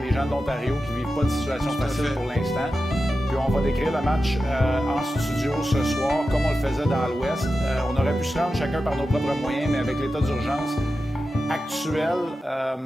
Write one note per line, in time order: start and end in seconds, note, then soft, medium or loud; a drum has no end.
0.00 0.11 B3 soft
0.00 0.10 E4 medium
0.00 0.14 G4 medium
0.04 0.27 A5 medium
0.04 0.09 B5 medium
0.09 0.28 D2 medium
0.09 0.41 D2 loud
0.09 0.29 A2 medium
0.09 0.29 D3 medium
0.09 0.29 D4 medium
0.09 0.29 E4 medium
0.09 0.27 F#4 medium
0.09 0.33 A4 medium
0.09 bodhran medium
0.27 0.47 D4 soft
0.27 0.48 E4 soft
0.27 0.47 F#4 soft
0.27 0.32 C#6 medium
0.27 bodhran soft
0.31 0.46 D3 soft
0.31 0.50 B4 medium
0.31 0.47 B5 medium
0.46 0.66 D3 medium
0.46 0.63 D3 medium
0.46 0.65 D4 medium
0.46 0.65 E4 medium
0.46 0.64 F#4 medium
0.46 0.61 C#5 medium
0.46 0.66 C#6 medium
0.46 bodhran medium
0.59 0.68 E5 medium
0.65 1.12 A1 medium
0.65 0.86 D2 medium
0.65 0.86 A2 medium
0.65 0.83 D3 medium
0.65 0.84 D4 medium
0.65 0.85 E4 medium
0.65 0.85 F#4 medium
0.65 1.04 D5 loud
0.65 0.84 D6 medium
0.65 bodhran medium
0.84 1.03 D3 medium
0.84 1.04 D4 medium
0.84 1.04 E4 medium
0.84 1.02 F#4 medium
0.84 1.05 D6 medium
0.84 bodhran soft
1.03 1.22 D3 soft
1.03 1.23 D4 soft
1.03 1.23 E4 medium
1.03 1.22 F#4 medium
1.03 1.27 C#5 medium
1.03 1.23 C#6 medium
1.03 bodhran medium
1.22 1.53 D2 loud
1.22 1.41 D2 medium
1.22 1.41 A2 medium
1.22 1.42 D3 medium
1.22 1.41 D4 medium
1.22 1.40 E4 medium
1.22 1.39 F#4 medium
1.22 1.53 D5 loud
1.22 1.46 D6 medium
1.22 1.26 E6 medium
1.22 bodhran medium
1.40 1.58 D3 soft
1.40 1.60 E4 medium
1.40 1.59 F#4 soft
1.40 bodhran soft
1.46 1.55 E6 medium
1.51 1.58 E5 medium
1.51 1.60 E6 medium
1.56 1.78 D3 medium
1.56 1.84 D5 medium
1.56 1.85 D6 medium
1.56 bodhran medium
1.61 1.76 D3 medium
1.61 1.79 D4 medium
1.61 1.78 E4 medium
1.61 1.78 F#4 medium
1.79 2.25 A1 medium
1.79 1.99 D2 medium
1.79 1.98 A2 medium
1.79 1.96 D3 medium
1.79 1.96 D4 medium
1.79 1.97 E4 medium
1.79 1.98 F#4 medium
1.79 1.88 C#5 medium
1.79 bodhran medium
1.85 2.17 D5 loud
1.85 1.91 E6 medium
1.90 2.14 D6 medium
1.97 2.16 D3 medium
1.97 2.16 D4 medium
1.97 2.15 E4 soft
1.97 2.14 F#4 medium
1.97 bodhran soft
2.15 2.35 D3 soft
2.15 2.35 D4 soft
2.15 2.35 E4 medium
2.15 2.34 F#4 medium
2.15 2.37 A4 medium
2.15 2.34 A5 medium
2.15 bodhran medium
2.35 2.66 E1 loud
2.35 2.54 E3 medium
2.35 2.54 G3 medium
2.35 2.54 B3 medium
2.35 2.54 E4 medium
2.35 2.52 F#4 medium
2.35 2.72 B4 loud
2.35 2.41 C#6 medium
2.35 bodhran medium
2.40 2.74 B5 loud
2.54 2.72 B3 soft
2.54 2.73 E4 medium
2.54 2.72 F#4 medium
2.54 bodhran soft
2.72 2.88 E2 medium
2.72 2.91 G3 medium
2.72 2.92 B3 medium
2.72 2.91 E4 medium
2.72 2.90 F#4 medium
2.72 2.92 D5 loud
2.72 2.78 E6 medium
2.72 bodhran medium
2.77 2.94 D6 medium
2.91 3.37 B1 loud
2.91 3.11 E3 medium
2.91 3.09 G3 medium
2.91 3.10 B3 medium
2.91 3.10 E4 medium
2.91 3.10 F#4 medium
2.91 3.11 E5 loud
2.91 3.13 E6 medium
2.91 bodhran medium
3.09 3.29 G3 medium
3.09 3.30 B3 medium
3.09 3.28 E4 medium
3.09 3.28 D5 loud
3.09 3.31 D6 medium
3.09 bodhran soft
3.13 3.27 F#4 medium
3.27 3.47 E4 soft
3.27 3.47 F#4 medium
3.27 3.38 C#5 medium
3.27 3.48 C#6 medium
3.27 bodhran medium
3.31 3.47 B3 soft
3.39 3.48 A4 medium
3.47 3.78 E1 loud
3.47 3.66 E3 medium
3.47 3.66 G3 medium
3.47 3.66 B3 medium
3.47 3.66 E4 loud
3.47 3.64 F#4 medium
3.47 3.86 B4 loud
3.47 3.88 B5 medium
3.47 bodhran medium
3.65 3.85 B3 soft
3.65 3.85 E4 soft
3.65 3.85 F#4 medium
3.65 bodhran soft
3.85 4.01 E2 medium
3.85 4.04 G3 medium
3.85 4.03 B3 medium
3.85 4.03 E4 medium
3.85 4.03 F#4 medium
3.85 4.05 A4 loud
3.85 3.99 A5 medium
3.85 bodhran medium
3.99 4.05 A5 medium
4.04 4.50 B1 medium
4.04 4.24 E3 medium
4.04 4.22 G3 medium
4.04 4.23 B3 medium
4.04 4.23 E4 medium
4.04 4.23 F#4 medium
4.04 4.40 G4 medium
4.04 4.09 A5 medium
4.04 bodhran medium
4.08 4.41 G5 medium
4.22 4.42 G3 medium
4.22 4.42 B3 medium
4.22 4.42 E4 medium
4.22 4.41 F#4 medium
4.22 bodhran soft
4.40 4.61 E4 medium
4.40 4.60 F#4 medium
4.40 4.61 A4 medium
4.40 4.62 A5 medium
4.40 bodhran medium
4.45 4.62 B3 medium
4.59 4.79 D2 medium
4.59 4.91 D2 loud
4.59 4.79 A2 medium
4.59 4.80 D3 medium
4.59 4.79 D4 medium
4.59 4.79 E4 medium
4.59 4.78 F#4 loud
4.59 4.98 B4 loud
4.59 4.65 C#6 medium
4.59 bodhran medium
4.64 5.01 B5 medium
4.79 4.96 D3 soft
4.79 4.97 D4 soft
4.79 4.98 E4 medium
4.79 4.97 F#4 medium
4.79 bodhran soft
4.97 5.16 D3 medium
4.97 5.13 D3 medium
4.97 5.16 D4 medium
4.97 5.15 F#4 medium
4.97 5.10 D5 loud
4.97 5.16 D6 medium
4.97 bodhran medium
5.10 5.16 D5 medium
5.15 5.62 A1 loud
5.15 5.36 D2 medium
5.15 5.36 A2 medium
5.15 5.33 D3 medium
5.15 5.34 D4 medium
5.15 5.35 E4 medium
5.15 5.35 F#4 medium
5.15 5.53 E5 loud
5.15 5.21 F#6 medium
5.15 bodhran medium
5.20 5.51 E6 medium
5.34 5.53 D3 medium
5.34 5.54 D4 medium
5.34 5.53 E4 medium
5.34 5.52 F#4 medium
5.34 bodhran soft
5.52 5.73 D4 medium
5.52 5.72 E4 soft
5.52 5.72 F#4 medium
5.52 5.71 C#5 loud
5.52 5.75 C#6 medium
5.52 bodhran medium
5.56 5.72 D3 medium
5.72 5.91 D2 medium
5.72 6.03 D2 loud
5.72 5.91 A2 medium
5.72 5.92 D3 medium
5.72 5.92 D4 medium
5.72 5.91 E4 medium
5.72 5.90 F#4 loud
5.72 6.11 D5 loud
5.72 6.12 D6 loud
5.72 bodhran loud
5.91 6.09 D4 medium
5.91 6.10 E4 soft
5.91 6.10 F#4 medium
5.91 bodhran soft
6.09 6.28 D3 medium
6.09 6.26 D3 medium
6.09 6.28 D4 medium
6.09 6.27 E4 medium
6.09 6.27 F#4 medium
6.09 6.28 E5 loud
6.09 6.28 E6 medium
6.09 bodhran medium
6.28 6.75 A1 medium
6.28 6.48 D2 medium
6.28 6.48 A2 medium
6.28 6.46 D3 medium
6.28 6.47 D4 medium
6.28 6.47 E4 medium
6.28 6.47 F#4 medium
6.28 6.63 E5 loud
6.28 6.59 E6 medium
6.28 6.32 F#6 medium
6.28 bodhran medium
6.47 6.66 D3 medium
6.47 6.66 D4 medium
6.47 6.66 E4 medium
6.47 6.65 F#4 medium
6.47 bodhran soft
6.65 6.85 D3 soft
6.65 6.86 D4 soft
6.65 6.85 E4 soft
6.65 6.85 F#4 medium
6.65 6.87 A4 medium
6.65 bodhran medium
6.85 7.15 E2 loud
6.85 7.04 E3 medium
6.85 7.04 G3 medium
6.85 7.04 B3 medium
6.85 7.04 E4 medium
6.85 7.02 F#4 loud
6.85 7.21 B4 loud
6.85 7.00 B5 medium
6.85 bodhran medium
6.98 7.12 C#6 medium
7.04 7.21 B3 soft
7.04 7.22 E4 soft
7.04 7.22 F#4 medium
7.04 bodhran soft
7.10 7.23 B5 medium
7.21 7.37 E3 medium
7.21 7.40 G3 medium
7.21 7.41 B3 medium
7.21 7.40 E4 medium
7.21 7.40 F#4 medium
7.21 7.41 D5 medium
7.21 7.29 E6 medium
7.21 bodhran medium
7.28 7.45 D6 medium
7.40 7.87 B1 medium
7.40 7.61 E3 medium
7.40 7.58 G3 medium
7.40 7.59 B3 medium
7.40 7.60 E4 medium
7.40 7.60 F#4 medium
7.40 7.79 E5 loud
7.40 7.48 F#6 medium
7.40 bodhran loud
7.47 7.80 E6 medium
7.59 7.78 G3 medium
7.59 7.79 B3 medium
7.59 7.78 E4 medium
7.59 7.77 F#4 medium
7.59 bodhran soft
7.77 7.96 B3 soft
7.77 7.97 E4 medium
7.77 7.97 F#4 medium
7.77 7.89 C#5 loud
7.77 7.97 C#6 medium
7.77 bodhran medium
7.89 7.97 C#5 medium
7.95 8.28 E2 loud
7.95 8.15 E3 medium
7.95 8.16 G3 medium
7.95 8.16 B3 loud
7.95 8.16 E4 loud
7.95 8.14 F#4 medium
7.95 8.33 B4 loud
7.95 8.04 C#6 medium
7.95 bodhran medium
8.03 8.37 B5 medium
8.15 8.34 B3 medium
8.15 8.35 E4 medium
8.15 8.34 F#4 medium
8.15 bodhran soft
8.33 8.50 E3 medium
8.33 8.53 G3 medium
8.33 8.54 B3 medium
8.33 8.53 E4 medium
8.33 8.52 F#4 medium
8.33 8.53 A4 medium
8.33 8.55 A5 medium
8.33 bodhran medium
8.52 8.99 B1 medium
8.52 8.73 E3 medium
8.52 8.71 G3 medium
8.52 8.72 B3 medium
8.52 8.72 E4 medium
8.52 8.72 F#4 medium
8.52 8.89 G4 loud
8.52 8.61 A5 medium
8.52 bodhran medium
8.60 9.12 G5 medium
8.72 8.91 G3 medium
8.72 8.91 B3 medium
8.72 8.92 E4 medium
8.72 8.90 F#4 medium
8.72 bodhran soft
8.90 9.10 E4 medium
8.90 9.10 F#4 medium
8.90 9.07 G4 medium
8.90 bodhran medium
8.94 9.10 B3 medium
9.08 9.28 D2 medium
9.08 9.40 D2 loud
9.08 9.28 A2 medium
9.08 9.29 D3 medium
9.08 9.28 D4 medium
9.08 9.27 E4 medium
9.08 9.26 F#4 medium
9.08 9.46 A4 loud
9.08 9.48 A5 medium
9.08 bodhran medium
9.27 9.45 D3 soft
9.27 9.46 D4 soft
9.27 9.47 E4 medium
9.27 9.47 F#4 medium
9.45 9.65 D3 medium
9.45 9.64 D4 medium
9.45 9.64 E4 medium
9.45 9.59 C#5 loud
9.45 bodhran medium
9.49 9.64 F#4 medium
9.59 9.82 D5 loud
9.59 9.65 E5 medium
9.65 10.11 A1 medium
9.65 9.85 D2 medium
9.65 9.85 A2 medium
9.65 9.82 D3 medium
9.65 9.84 D4 medium
9.65 9.84 E4 medium
9.65 9.84 F#4 medium
9.65 9.84 D6 medium
9.65 bodhran medium
9.83 10.03 D3 medium
9.83 10.03 D4 medium
9.83 10.03 E4 medium
9.83 10.02 F#4 medium
9.83 9.97 D5 medium
9.83 bodhran soft
9.87 9.92 E6 medium
9.91 10.07 D6 medium
9.97 10.03 D5 medium
10.02 10.20 D3 soft
10.02 10.21 D4 medium
10.02 10.21 E4 medium
10.02 10.21 F#4 medium
10.02 10.19 C#5 medium
10.06 10.26 C#6 medium
10.20 10.40 D2 medium
10.20 10.52 D2 loud
10.20 10.40 A2 medium
10.20 10.40 D3 medium
10.20 10.40 D4 medium
10.20 10.39 E4 medium
10.20 10.38 F#4 medium
10.20 11.10 D5 loud
10.20 bodhran medium
10.24 10.29 E6 medium
10.28 11.04 D6 medium
10.39 10.56 D3 soft
10.39 10.58 D4 soft
10.39 10.59 E4 soft
10.39 10.59 F#4 medium
10.39 bodhran soft
10.57 10.77 D3 medium
10.57 10.75 D3 medium
10.57 10.77 D4 medium
10.57 10.77 E4 medium
10.57 10.76 F#4 medium
10.57 bodhran medium
10.77 11.24 A1 medium
10.77 10.98 D2 medium
10.77 10.97 A2 medium
10.77 10.95 D3 medium
10.77 10.96 D4 medium
10.77 10.97 E4 medium
10.77 10.96 F#4 medium
10.77 bodhran medium
10.96 11.15 D3 medium
10.96 11.16 D4 medium
10.96 11.15 E4 medium
10.96 11.14 F#4 medium
10.96 bodhran soft
11.15 11.34 D3 medium
11.15 11.34 D4 medium
11.15 11.35 E4 medium
11.15 11.34 F#4 medium
11.15 bodhran medium
11.26 11.34 E5 medium
11.33 11.53 D2 medium
11.33 11.53 A2 medium
11.33 11.53 D3 medium
11.33 11.52 A3 medium
11.33 11.53 D4 medium
11.33 11.51 F#4 medium
11.33 11.70 D5 loud
11.33 11.69 D6 medium
11.33 bodhran medium
11.44 bodhran soft
11.52 11.70 D3 soft
11.52 11.72 A3 soft
11.52 11.71 D4 soft
11.52 11.71 F#4 medium
11.52 bodhran medium
11.71 11.90 D3 soft
11.71 11.89 A3 medium
11.71 11.90 D4 medium
11.71 11.89 F#4 medium
11.71 11.89 C#5 medium
11.71 11.90 C#6 medium
11.71 bodhran medium
11.89 12.10 D2 medium
11.89 12.10 A2 medium
11.89 12.07 D3 medium
11.89 12.09 A3 medium
11.89 12.09 D4 medium
11.89 12.09 F#4 medium
11.89 12.29 B4 medium
11.89 11.96 C#6 medium
11.89 bodhran medium
11.95 12.30 B5 medium
12.09 12.28 D3 medium
12.09 12.28 A3 soft
12.09 12.28 D4 medium
12.09 12.26 F#4 medium
12.09 bodhran soft
12.27 12.41 D3 soft
12.27 12.41 A3 soft
12.27 12.41 D4 soft
12.27 12.41 F#4 medium
12.27 12.41 A4 medium
12.27 12.41 A5 medium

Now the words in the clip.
les gens de l'Ontario qui vivent pas de situation facile pour l'instant. Puis on va décrire le match en studio ce soir, comme on le faisait dans l'Ouest. on aurait pu se rendre chacun par nos propres moyens, mais avec l'état d'urgence actuel,